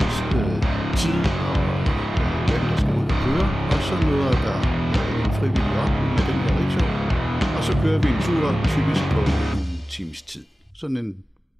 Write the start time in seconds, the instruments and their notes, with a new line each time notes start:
0.00 picked electric bass D#1, distorted electric guitar D#2 A#2 D#3, kick, snare, china
0.31 picked electric bass C#1, distorted electric guitar C#2 G#2, kick
0.61 picked electric bass C#1, distorted electric guitar C#2 G#2 C#3, kick, china
0.93 kick
1.24 picked electric bass F#1, distorted electric guitar F#2 C#3 F#3, kick, snare, china
1.55 kick
1.86 picked electric bass C#1, distorted electric guitar C#2 G#2 C#3, kick, china
2.17 picked electric bass E1, distorted electric guitar E2 B2 E3, kick
2.47 picked electric bass D#1, distorted electric guitar D#2 A#2 D#3, kick, snare, china
2.78 picked electric bass C#1, distorted electric guitar C#2 G#2, kick
3.09 picked electric bass C#1, distorted electric guitar C#2 G#2 C#3, kick, china
3.40 kick
3.70 picked electric bass F#1, distorted electric guitar F#2 C#3 F#3, kick, snare, china
4.02 kick
4.32 picked electric bass C#1, distorted electric guitar C#2 G#2 C#3, kick, china
4.63 picked electric bass E1, distorted electric guitar E2 B2 E3, kick
4.94 picked electric bass D#1, distorted electric guitar D#2 A#2 D#3, kick, snare, china
5.24 picked electric bass C#1, distorted electric guitar C#2 G#2, kick
5.55 picked electric bass C#1, distorted electric guitar C#2 G#2 C#3, kick, china
5.87 kick
6.17 picked electric bass F#1, distorted electric guitar F#2 C#3 F#3, kick, snare, china
6.49 kick
6.78 picked electric bass C#1, distorted electric guitar C#2 G#2 C#3, kick, china
7.09 picked electric bass E1, distorted electric guitar E2 B2 E3, kick
7.40 picked electric bass D#1, distorted electric guitar D#2 A#2 D#3, kick, snare, china
7.71 picked electric bass C#1, distorted electric guitar C#2 G#2, kick
8.02 picked electric bass C#1, distorted electric guitar C#2 G#2 C#3, kick, high tom
8.19 snare
8.50 mid tom
8.64 picked electric bass G#1, distorted electric guitar G#2 D#3 G#3, kick, snare
8.94 picked electric bass F#1, distorted electric guitar F#2 C#3 F#3, snare
9.11 floor tom
9.24 picked electric bass C#1, distorted electric guitar C#2 G#2 C#3, snare, floor tom, open hi-hat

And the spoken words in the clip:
øh, tid og øh, hvem der skal ud og køre, og så møder der øh, en frivillig op med den her rickshaw, og så kører vi en tur typisk på en times tid, sådan en